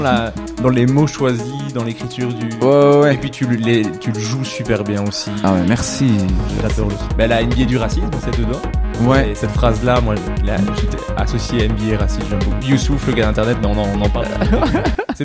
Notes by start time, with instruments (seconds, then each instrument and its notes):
Already playing: synth texture D#4, sub drop
0.06 closed hi-hat, maracas
0.17 acid bass G#3, closed hi-hat, maracas
0.26 closed hi-hat, maracas
0.37 acid bass G#3, analog synth lead E4, closed hi-hat
0.47 closed hi-hat, maracas
0.57 acid bass A3, analog synth lead D#4, closed hi-hat, maracas
0.68 maracas
0.78 acid bass G#3, closed hi-hat
0.88 analog synth lead G#4, closed hi-hat, maracas
0.98 acid bass G#3, closed hi-hat, maracas
1.08 maracas
1.19 acid bass A3, analog synth lead A4, closed hi-hat
1.29 closed hi-hat, maracas
1.39 acid bass G#3, analog synth lead G#4, closed hi-hat, maracas
1.49 closed hi-hat, maracas
1.59 acid bass G#3, closed hi-hat
1.69 closed hi-hat, maracas
1.79 acid bass A3, closed hi-hat, maracas
1.90 closed hi-hat, maracas
2.00 acid bass G#3, analog synth lead F#4, closed hi-hat
2.10 closed hi-hat, maracas
2.21 acid bass G#3, analog synth lead F#4, closed hi-hat, maracas
2.30 maracas
2.41 acid bass A3, closed hi-hat
2.51 analog synth lead G#4, closed hi-hat, maracas
2.61 acid bass G#3, closed hi-hat, maracas
2.72 closed hi-hat, maracas
2.82 acid bass G#3, analog synth lead C5, closed hi-hat
2.92 closed hi-hat, maracas
3.02 acid bass A3, analog synth lead G#4, closed hi-hat, maracas
3.12 closed hi-hat, maracas
3.23 acid bass G#3, closed hi-hat
3.33 closed hi-hat, maracas
3.43 acid bass G#3, closed hi-hat, maracas
3.53 closed hi-hat, maracas
3.63 acid bass A3, analog synth lead F#4, closed hi-hat
3.74 closed hi-hat, maracas
3.83 acid bass G#3, analog synth lead F#4, closed hi-hat, maracas
3.94 maracas
4.04 acid bass G#3, closed hi-hat
4.14 analog synth lead G#4, closed hi-hat, maracas
4.25 acid bass A3, closed hi-hat, maracas
4.35 maracas
4.45 acid bass G#3, analog synth lead C5, closed hi-hat
4.55 closed hi-hat, maracas
4.65 acid bass G#3, analog synth lead F#4, closed hi-hat, noise sweep, maracas
4.76 closed hi-hat, maracas
4.86 acid bass A3, closed hi-hat
4.96 closed hi-hat, maracas
5.06 acid bass G#3, closed hi-hat, maracas
5.17 closed hi-hat, maracas
5.27 acid bass G#3, analog synth lead E4, closed hi-hat
5.37 closed hi-hat, maracas
5.47 acid bass A3, analog synth lead D#4, closed hi-hat, maracas
5.57 maracas
5.68 acid bass G#3, closed hi-hat
5.77 analog synth lead C4, closed hi-hat, maracas
5.88 acid bass G#3, closed hi-hat, maracas
5.98 acid bass A3, closed hi-hat, maracas
6.08 acid bass G#3, analog synth lead C4, closed hi-hat
6.19 closed hi-hat, maracas
6.29 synth texture D#4, analog synth lead F#4, kick, closed hi-hat, crash, impact
6.39 analog synth bass G#1, acid bass G#3, closed hi-hat, high bongo
6.49 analog synth bass G#1, open hi-hat
6.59 analog synth bass G#1, acid bass G#3, closed hi-hat, high bongo
6.70 kick, snare, closed hi-hat
6.80 analog synth bass G#1, acid bass F#3, closed hi-hat
6.90 analog synth lead E4, snare, open hi-hat, high bongo
7.00 analog synth bass G#1, acid bass G#3, closed hi-hat
7.10 analog synth lead D#4, kick, closed hi-hat, high bongo
7.21 acid bass G#3, open hi-hat
7.31 analog synth bass G#1, open hi-hat
7.41 analog synth bass G#1, acid bass F#3, analog synth lead G#4, closed hi-hat, high bongo
7.51 kick, snare, closed hi-hat
7.61 analog synth bass F#1, acid bass G#3, closed hi-hat, high bongo
7.72 analog synth lead A4, open hi-hat
7.82 analog synth bass G#1, acid bass G#3, closed hi-hat
7.92 analog synth lead G#4, kick, closed hi-hat, high bongo
8.02 analog synth bass G#1, acid bass F#3, closed hi-hat
8.12 analog synth bass G#1, open hi-hat, high bongo
8.23 analog synth bass G#1, acid bass G#3, closed hi-hat
8.33 kick, snare, closed hi-hat
8.43 analog synth bass G#1, acid bass G#3, closed hi-hat, high bongo
8.53 analog synth lead F#4, open hi-hat
8.63 analog synth bass G#1, acid bass F#3, closed hi-hat, high bongo
8.74 analog synth lead F#4, kick, closed hi-hat
8.84 acid bass G#3
8.94 analog synth bass A1, open hi-hat, high bongo
9.04 analog synth bass A1, acid bass G#3, analog synth lead G#4, closed hi-hat
9.15 kick, snare, open hi-hat, high bongo
9.25 analog synth bass G#1, acid bass F#3, closed hi-hat
9.35 analog synth lead C5, open hi-hat
9.45 analog synth bass G#1, acid bass G#3, closed hi-hat, high bongo
9.55 analog synth lead G#4, kick, closed hi-hat
9.66 analog synth bass G#1, acid bass G#3, closed hi-hat, high bongo
9.76 analog synth bass G#1, open hi-hat
9.86 analog synth bass G#1, acid bass F#3, closed hi-hat
9.96 kick, snare, closed hi-hat, high bongo
10.06 analog synth bass G#1, acid bass G#3, closed hi-hat
10.17 analog synth lead F#4, snare, open hi-hat, high bongo
10.27 analog synth bass G#1, acid bass G#3, closed hi-hat
10.37 analog synth lead F#4, kick, closed hi-hat
10.47 acid bass F#3, open hi-hat, high bongo
10.57 analog synth bass G#1, open hi-hat
10.68 analog synth bass G#1, acid bass G#3, analog synth lead G#4, high bongo
10.78 kick, snare, closed hi-hat
10.88 analog synth bass F#1, acid bass G#3, closed hi-hat
10.98 analog synth lead C5, open hi-hat, high bongo
11.08 analog synth bass G#1, acid bass F#3, closed hi-hat
11.19 analog synth lead F#4, kick, closed hi-hat, high bongo
11.29 analog synth bass G#1, acid bass G#3, closed hi-hat
11.39 analog synth bass G#1, open hi-hat
11.49 analog synth bass G#1, acid bass G#3, closed hi-hat, high bongo
11.59 kick, snare, closed hi-hat
11.70 analog synth bass G#1, acid bass F#3, closed hi-hat, high bongo
11.80 analog synth lead E4, open hi-hat
11.90 analog synth bass G#1, acid bass G#3, closed hi-hat
12.00 analog synth lead D#4, kick, closed hi-hat, high bongo
12.10 acid bass G#3
12.21 analog synth bass G#1, open hi-hat, high bongo
12.31 analog synth bass F#1, acid bass F#3, analog synth lead C4, closed hi-hat
12.41 kick, snare, open hi-hat
12.51 analog synth bass G#2, acid bass G#3, closed hi-hat, high bongo
12.61 analog synth lead C4, open hi-hat
12.72 analog synth bass G#2, acid bass G#3, high bongo
12.82 analog synth lead F#4, kick, closed hi-hat
12.92 analog synth bass G#1, acid bass F#3, closed hi-hat, high bongo
13.02 analog synth bass G#1, acid bass G#3, open hi-hat
13.12 analog synth bass G#1, acid bass G#3, closed hi-hat, high bongo
13.23 kick, snare, closed hi-hat
13.33 analog synth bass G#1, closed hi-hat
13.43 analog synth lead E4, snare, open hi-hat, high bongo
13.53 analog synth bass G#1, acid bass F#3, closed hi-hat
13.63 acid bass G#3, analog synth lead D#4, kick, closed hi-hat, high bongo
13.74 acid bass G#3, open hi-hat
13.84 analog synth bass G#1, open hi-hat
13.94 analog synth bass G#1, analog synth lead G#4, closed hi-hat, high bongo
14.04 kick, snare, closed hi-hat
14.14 analog synth bass F#1, acid bass F#3, closed hi-hat, high bongo
14.25 acid bass G#3, analog synth lead A4, open hi-hat
14.35 analog synth bass G#1, acid bass G#3, closed hi-hat
14.45 analog synth lead G#4, kick, closed hi-hat, high bongo
14.55 analog synth bass G#1, closed hi-hat
14.66 analog synth bass G#1, open hi-hat, high bongo
14.76 analog synth bass G#1, acid bass F#3, closed hi-hat
14.86 acid bass G#3, kick, snare, closed hi-hat